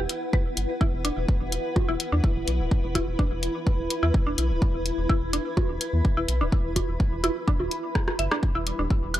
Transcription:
0.00 9.19 E4 medium
0.00 9.19 B4 medium
0.00 2.20 F#5 medium
0.09 closed hi-hat medium
0.33 0.38 B4 medium
0.33 kick loud
0.57 0.66 G1 medium
0.57 closed hi-hat medium
0.81 0.85 E4 loud
0.81 kick loud
0.93 1.11 E1 loud
1.05 1.07 D4 medium
1.05 closed hi-hat medium
1.17 1.25 E1 medium
1.28 kick loud
1.41 1.58 E1 medium
1.52 closed hi-hat medium
1.76 kick loud
1.76 low bongo medium
1.89 1.97 E1 medium
1.89 1.93 E4 loud
2.00 closed hi-hat medium
2.12 2.21 E2 medium
2.12 2.15 D4 medium
2.18 9.19 B5 medium
2.24 kick loud
2.36 2.45 E1 medium
2.47 2.61 B1 medium
2.47 closed hi-hat medium
2.60 2.68 D1 medium
2.71 kick loud
2.84 3.01 E1 loud
2.95 3.00 E4 loud
2.95 kick medium
2.95 closed hi-hat medium
2.95 low bongo soft
3.08 3.16 E1 medium
3.19 3.22 D4 medium
3.19 kick loud
3.31 3.49 E1 medium
3.43 closed hi-hat medium
3.67 kick loud
3.79 3.87 E1 medium
3.90 closed hi-hat medium
4.03 4.11 E2 medium
4.03 4.07 E4 loud
4.14 kick loud
4.27 4.35 E1 medium
4.27 4.29 D4 medium
4.38 4.52 B1 medium
4.38 closed hi-hat medium
4.50 4.59 D1 loud
4.62 kick loud
4.74 4.92 E1 medium
4.86 closed hi-hat medium
4.98 5.06 E1 medium
5.09 5.14 E4 loud
5.09 kick loud
5.22 5.39 E1 medium
5.33 5.36 D4 medium
5.33 closed hi-hat medium
5.57 kick loud
5.57 low bongo medium
5.69 5.78 E1 loud
5.81 closed hi-hat medium
5.93 6.02 E2 medium
6.05 kick loud
6.17 6.26 E1 medium
6.17 6.21 E4 medium
6.28 6.42 B1 medium
6.28 closed hi-hat medium
6.41 6.49 D1 loud
6.41 6.44 D4 medium
6.52 kick loud
6.65 6.82 E1 loud
6.76 kick medium
6.76 closed hi-hat medium
6.76 low bongo soft
6.89 6.97 E1 medium
7.00 kick loud
7.12 7.30 E1 loud
7.24 7.28 E4 loud
7.24 closed hi-hat medium
7.24 low bongo medium
7.48 7.50 D4 medium
7.48 kick loud
7.60 7.68 E1 medium
7.60 low bongo soft
7.71 closed hi-hat medium
7.95 kick loud
7.95 cross-stick medium
8.08 cross-stick medium
8.08 low bongo medium
8.19 8.28 G1 medium
8.19 8.24 E5 medium
8.19 closed hi-hat medium
8.31 8.38 D4 loud
8.31 cross-stick medium
8.43 9.19 G3 medium
8.43 9.19 G4 medium
8.43 kick loud
8.55 8.73 E1 loud
8.55 8.59 E4 loud
8.67 closed hi-hat medium
8.79 8.87 E1 medium
8.79 8.82 D4 medium
8.90 kick loud
9.03 9.19 E1 medium
9.14 closed hi-hat medium
9.14 high woodblock medium

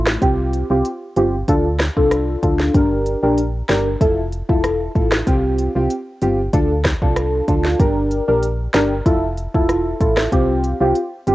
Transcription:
0.00 0.17 A1 medium
0.00 0.19 A3 medium
0.00 0.20 E4 medium
0.00 0.20 F4 medium
0.06 cross-stick loud
0.06 snare loud
0.22 0.63 C2 loud
0.22 0.66 C4 medium
0.22 0.66 F4 medium
0.22 0.67 G4 loud
0.22 kick loud
0.22 closed hi-hat medium
0.53 closed hi-hat medium
0.70 0.83 C2 loud
0.70 0.88 C4 medium
0.70 0.88 F4 medium
0.70 0.88 G4 medium
0.85 closed hi-hat medium
1.16 1.44 G1 loud
1.16 1.36 C4 medium
1.16 1.36 F4 medium
1.16 1.36 G4 medium
1.16 closed hi-hat soft
1.48 1.90 D2 loud
1.48 1.68 D4 loud
1.48 1.68 F4 medium
1.48 1.68 A4 loud
1.48 kick loud
1.48 closed hi-hat medium
1.79 cross-stick medium
1.79 snare loud
1.79 closed hi-hat soft
1.97 2.36 C2 medium
1.97 2.39 D4 medium
1.97 2.39 F4 medium
1.97 2.40 A4 medium
1.97 kick loud
2.11 cross-stick medium
2.11 closed hi-hat medium
2.43 2.70 D2 loud
2.43 2.72 D4 medium
2.43 2.72 F4 medium
2.43 2.72 A4 medium
2.43 kick loud
2.43 closed hi-hat soft
2.60 snare medium
2.74 3.16 G1 loud
2.74 3.19 D4 medium
2.74 3.19 G4 medium
2.74 3.19 A#4 loud
2.74 kick loud
2.74 closed hi-hat medium
3.06 closed hi-hat medium
3.23 3.63 A#1 medium
3.23 3.41 D4 medium
3.23 3.41 G4 medium
3.23 3.41 A#4 medium
3.38 closed hi-hat medium
3.69 3.96 G1 loud
3.69 3.89 D4 medium
3.69 3.89 G4 medium
3.69 3.89 A#4 medium
3.69 cross-stick medium
3.69 snare loud
3.69 closed hi-hat soft
4.01 4.42 F1 loud
4.01 4.20 E4 loud
4.01 4.20 F4 medium
4.01 4.21 A4 loud
4.01 kick loud
4.01 closed hi-hat medium
4.32 closed hi-hat medium
4.49 4.89 E1 medium
4.49 4.92 E4 medium
4.49 4.92 F4 medium
4.49 4.92 A4 medium
4.49 kick medium
4.64 cross-stick loud
4.64 closed hi-hat medium
4.95 5.23 A1 medium
4.95 5.24 E4 medium
4.95 5.25 F4 medium
4.95 5.25 A4 medium
4.95 kick loud
4.95 closed hi-hat soft
5.11 cross-stick loud
5.11 snare loud
5.27 5.69 C2 loud
5.27 5.71 C4 loud
5.27 5.71 F4 medium
5.27 5.72 G4 loud
5.27 kick loud
5.27 closed hi-hat medium
5.58 closed hi-hat medium
5.75 5.88 C2 loud
5.75 5.93 C4 medium
5.75 5.93 F4 medium
5.75 5.94 G4 medium
5.90 closed hi-hat medium
6.21 6.49 G1 loud
6.21 6.41 C4 medium
6.21 6.41 F4 medium
6.21 6.42 G4 medium
6.21 closed hi-hat medium
6.53 6.95 D2 loud
6.53 6.73 D4 loud
6.53 6.73 F4 medium
6.53 6.73 A4 loud
6.53 kick loud
6.53 closed hi-hat medium
6.84 kick medium
6.84 cross-stick medium
6.84 snare loud
6.84 closed hi-hat soft
7.02 7.42 C2 medium
7.02 7.45 D4 medium
7.02 7.45 F4 medium
7.02 7.45 A4 medium
7.02 kick medium
7.16 cross-stick loud
7.16 closed hi-hat medium
7.48 7.75 D2 loud
7.48 7.77 D4 medium
7.48 7.77 F4 medium
7.48 7.77 A4 medium
7.48 kick loud
7.48 closed hi-hat soft
7.65 snare medium
7.79 8.21 G1 loud
7.79 8.24 D4 medium
7.79 8.24 G4 medium
7.79 8.24 A#4 loud
7.79 kick loud
7.79 closed hi-hat medium
8.11 closed hi-hat medium
8.28 8.68 A#1 loud
8.28 8.46 D4 medium
8.28 8.46 G4 medium
8.28 8.46 A#4 medium
8.43 closed hi-hat medium
8.74 9.02 G1 loud
8.74 8.94 D4 medium
8.74 8.94 G4 medium
8.74 8.94 A#4 medium
8.74 cross-stick medium
8.74 snare loud
8.74 closed hi-hat medium
9.06 9.47 F1 loud
9.06 9.25 E4 loud
9.06 9.26 F4 medium
9.06 9.26 A4 loud
9.06 kick loud
9.06 closed hi-hat medium
9.37 closed hi-hat medium
9.54 9.94 E1 medium
9.54 9.97 E4 medium
9.54 9.97 F4 medium
9.54 9.97 A4 medium
9.54 kick loud
9.69 cross-stick medium
9.69 closed hi-hat medium
10.01 10.28 A1 medium
10.01 10.30 E4 medium
10.01 10.30 F4 medium
10.01 10.30 A4 medium
10.01 kick loud
10.01 closed hi-hat soft
10.17 cross-stick loud
10.17 snare loud
10.32 10.74 C2 loud
10.32 10.77 C4 medium
10.32 10.77 F4 medium
10.32 10.77 G4 loud
10.32 kick loud
10.32 closed hi-hat medium
10.64 closed hi-hat medium
10.81 10.93 C2 loud
10.81 10.99 C4 medium
10.81 10.99 F4 medium
10.81 10.99 G4 medium
10.95 closed hi-hat medium
11.27 11.35 G1 loud
11.27 11.35 C4 medium
11.27 11.35 F4 medium
11.27 11.35 G4 medium
11.27 closed hi-hat medium

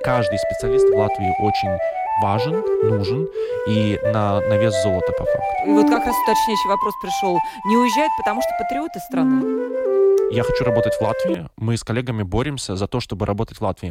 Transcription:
0.02 0.34 D5 medium
0.32 0.61 E5 medium
0.61 0.94 G4 medium
0.92 1.07 E5 medium
1.08 1.14 G5 medium
1.22 1.37 F#5 medium
1.35 1.67 G5 medium
1.66 1.77 D5 medium
1.78 1.92 E5 medium
1.93 2.08 F#5 medium
2.06 2.25 A5 medium
2.24 2.38 G5 medium
2.37 2.50 B4 medium
2.52 2.63 A4 medium
2.63 2.77 G4 medium
2.78 2.90 A4 medium
2.91 2.97 B4 medium
3.06 3.12 G4 medium
3.35 3.47 A4 medium
3.47 3.77 B4 medium
3.76 4.03 C5 medium
4.04 4.10 D5 medium
4.31 4.71 C5 medium
4.72 4.98 E5 medium
5.00 5.11 B4 medium
5.12 5.18 C5 medium
5.25 5.39 D5 medium
5.40 5.56 G5 medium
5.55 5.66 F#5 medium
5.66 5.97 D4 medium
5.96 6.11 G5 medium
6.10 6.26 B5 medium
6.24 6.51 A5 medium
6.51 6.79 B5 medium
6.80 6.86 C6 medium
7.07 7.34 G5 medium
7.35 7.41 A5 medium
7.63 7.94 B5 medium
7.93 8.21 A5 medium
8.22 8.36 G5 medium
8.38 8.51 E5 medium
8.50 8.80 F5 medium
9.11 9.43 C4 medium
9.42 9.59 A4 medium
9.58 9.71 B4 medium
9.71 9.87 C5 medium
9.86 10.19 G4 medium
10.18 10.32 A4 medium
10.33 10.64 B4 medium
10.65 10.96 D5 medium
10.97 11.30 C5 medium
11.29 11.34 E4 medium

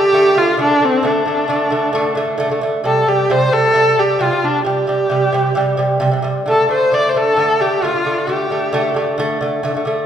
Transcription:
0.00 0.40 G4 loud
0.12 0.31 D3 medium
0.12 0.32 A3 loud
0.35 0.53 D3 medium
0.35 0.54 A3 medium
0.35 0.59 F4 loud
0.57 0.67 D3 medium
0.57 0.68 A3 loud
0.62 0.86 D4 medium
0.69 0.78 D3 medium
0.69 0.79 A3 medium
0.80 0.99 D3 medium
0.80 0.99 A3 medium
0.85 1.08 C4 medium
1.03 1.21 D3 loud
1.03 1.22 A3 loud
1.03 2.41 D4 medium
1.26 1.44 D3 medium
1.26 1.45 A3 medium
1.48 1.66 D3 medium
1.48 1.67 A3 loud
1.70 1.89 D3 medium
1.70 1.90 A3 medium
1.93 2.12 D3 loud
1.93 2.13 A3 loud
2.15 2.34 D3 medium
2.15 2.35 A3 loud
2.38 2.48 D3 loud
2.38 2.49 A3 loud
2.50 2.59 D3 medium
2.50 2.60 A3 medium
2.61 2.80 D3 medium
2.61 2.81 A3 medium
2.84 3.02 C3 medium
2.84 3.03 G3 loud
2.84 3.10 A4 medium
3.06 3.25 C3 medium
3.06 3.26 G3 medium
3.06 3.33 G4 medium
3.30 3.48 C3 loud
3.30 3.49 G3 loud
3.30 3.55 C5 loud
3.52 3.70 C3 medium
3.52 3.71 G3 medium
3.52 4.01 A4 loud
3.74 3.93 C3 medium
3.74 3.94 G3 loud
3.97 4.15 C3 medium
3.97 4.16 G3 medium
3.97 4.24 G4 medium
4.19 4.29 C3 medium
4.19 4.30 G3 loud
4.19 4.46 F4 medium
4.31 4.40 C3 medium
4.31 4.41 G3 medium
4.42 4.61 C3 medium
4.42 4.62 G3 medium
4.42 4.65 D4 medium
4.65 4.83 C3 medium
4.65 4.84 G3 loud
4.65 5.98 G4 medium
4.87 5.06 C3 medium
4.87 5.07 G3 medium
5.10 5.28 C3 medium
5.10 5.29 G3 loud
5.33 5.51 C3 medium
5.33 5.52 G3 loud
5.55 5.74 C3 loud
5.55 5.75 G3 loud
5.77 5.96 C3 medium
5.77 5.97 G3 loud
6.00 6.10 C3 loud
6.00 6.11 G3 loud
6.11 6.21 C3 medium
6.11 6.22 G3 medium
6.22 6.41 C3 medium
6.22 6.42 G3 loud
6.46 6.64 D3 medium
6.46 6.65 A3 medium
6.46 6.69 A4 medium
6.69 6.87 D3 medium
6.69 6.88 A3 medium
6.69 6.96 C5 medium
6.92 7.10 D3 medium
6.92 7.11 A3 loud
6.92 7.11 D5 medium
7.09 7.19 C5 medium
7.15 7.33 D3 medium
7.15 7.34 A3 medium
7.15 7.62 A4 loud
7.37 7.55 D3 loud
7.37 7.56 A3 loud
7.59 7.78 D3 medium
7.59 7.79 A3 medium
7.59 7.85 G4 medium
7.82 7.92 D3 medium
7.82 7.93 A3 loud
7.82 8.20 F4 medium
7.94 8.03 D3 medium
7.94 8.04 A3 medium
8.05 8.23 D3 medium
8.05 8.24 A3 medium
8.19 9.09 G4 medium
8.27 8.46 D3 medium
8.27 8.47 A3 loud
8.50 8.69 D3 medium
8.50 8.69 A3 medium
8.73 8.91 D3 loud
8.73 8.92 A3 loud
8.94 9.13 D3 medium
8.94 9.14 A3 loud
9.18 9.36 D3 loud
9.18 9.37 A3 loud
9.41 9.59 D3 medium
9.41 9.60 A3 loud
9.63 9.73 D3 loud
9.63 9.74 A3 loud
9.75 9.84 D3 medium
9.75 9.85 A3 medium
9.85 10.04 D3 medium
9.85 10.05 A3 loud

